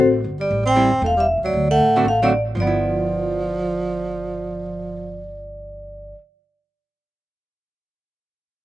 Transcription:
Already playing: A1
0.24 G1
0.40 G3 D5
0.51 A1
0.66 C4 G5
0.76 G3 C4 E4
0.91 G1
1.02 E1 A3
1.06 F5
1.17 G3 E5
1.38 C2
1.44 D#2 F#3 D5
1.53 D2
1.71 A3 F#5
1.79 A2
1.96 D3 A3 C4 F#4
2.05 A1 A3 F5
2.22 D3 F#3 A3 C4 F#4 D5
2.55 G1 F3
2.60 F3 B3 D5
2.67 E4

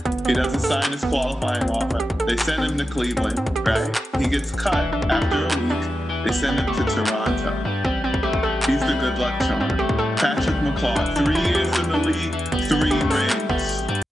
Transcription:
0.05 G1 B3, kick, closed hi-hat
0.12 closed hi-hat
0.18 closed hi-hat
0.25 B3, closed hi-hat
0.35 G1, kick, closed hi-hat
0.44 G4, closed hi-hat
0.54 G2, kick, closed hi-hat
0.64 A4, open hi-hat
0.74 closed hi-hat
0.83 clap, closed hi-hat
0.93 closed hi-hat
1.03 G1 B3, kick
1.13 closed hi-hat
1.22 closed hi-hat
1.32 A1, closed hi-hat
1.42 G2, closed hi-hat
1.48 closed hi-hat
1.55 closed hi-hat
1.61 A1 C4, kick, closed hi-hat
1.68 closed hi-hat
1.74 closed hi-hat
1.81 C4, closed hi-hat
1.91 A1, kick, closed hi-hat
2.00 G4, closed hi-hat
2.10 A1, kick, closed hi-hat
2.20 A4, closed hi-hat
2.30 closed hi-hat
2.39 clap, closed hi-hat
2.49 closed hi-hat
2.58 C4
2.69 C2, closed hi-hat
2.78 closed hi-hat
2.88 closed hi-hat
2.93 A1
2.98 closed hi-hat
3.04 closed hi-hat
3.11 closed hi-hat
3.17 A1 C4, kick, closed hi-hat
3.24 closed hi-hat
3.30 closed hi-hat
3.37 A2 C4, closed hi-hat
3.46 A1, kick, closed hi-hat
3.56 G4, closed hi-hat
3.66 A2, kick
3.75 A4, open hi-hat
3.85 closed hi-hat
3.95 clap, closed hi-hat
4.05 closed hi-hat
4.13 A1 C4, kick
4.24 A1, kick, closed hi-hat
4.34 closed hi-hat
4.39 closed hi-hat
4.44 closed hi-hat
4.49 closed hi-hat
4.54 A1, closed hi-hat
4.60 closed hi-hat
4.67 closed hi-hat
4.72 E1 E3 D4, kick
4.92 B1 E3 D4
5.02 E1, kick
5.12 G3 E4
5.22 E2, kick
5.31 E3 G4
5.51 clap
5.70 E3 D4
6.09 E3
6.29 G1 G3 B3, kick
6.48 G3 B3
6.58 G1, kick
6.67 A3 G4
6.77 G2, kick
6.87 G3 A4
7.07 clap
7.26 G1 G3 B3, kick
7.55 A1
7.65 G2 G3
7.84 A1 G3 C4, kick
8.04 G3 C4
8.14 A1, kick
8.23 A3 G4
8.33 A1, kick
8.43 G3 A4
8.63 clap
8.81 G3 C4
8.92 C2
9.16 A1
9.21 G3
9.40 A1 G3 C4, kick
9.60 A2 G3 C4
9.70 A1, kick
9.79 A3 G4
9.89 A2, kick
9.98 G3 A4
10.18 clap
10.37 A1 G3 C4, kick
10.48 A1, kick
10.77 A1 G3
10.96 E1 E3 D4, kick, closed hi-hat
11.06 closed hi-hat
11.16 B1 E3 D4, closed hi-hat
11.26 E1, kick, closed hi-hat
11.35 G3 E4, closed hi-hat
11.45 E2, kick, closed hi-hat
11.55 E3 G4, closed hi-hat
11.65 closed hi-hat
11.74 clap, closed hi-hat
11.84 closed hi-hat
11.94 E3 D4
12.04 closed hi-hat
12.13 closed hi-hat
12.23 closed hi-hat
12.33 E3, closed hi-hat
12.39 closed hi-hat
12.46 closed hi-hat
12.52 G1 G3 B3, kick, closed hi-hat
12.59 closed hi-hat
12.65 closed hi-hat
12.72 G3 B3, closed hi-hat
12.82 G1, kick, closed hi-hat
12.91 A3 G4, closed hi-hat
13.01 G2, kick, closed hi-hat
13.10 G3 A4, open hi-hat
13.20 closed hi-hat
13.30 clap, closed hi-hat
13.40 closed hi-hat
13.49 G1 G3 B3, kick
13.59 closed hi-hat
13.69 closed hi-hat
13.79 A1, closed hi-hat
13.88 G2 G3, closed hi-hat
13.95 closed hi-hat

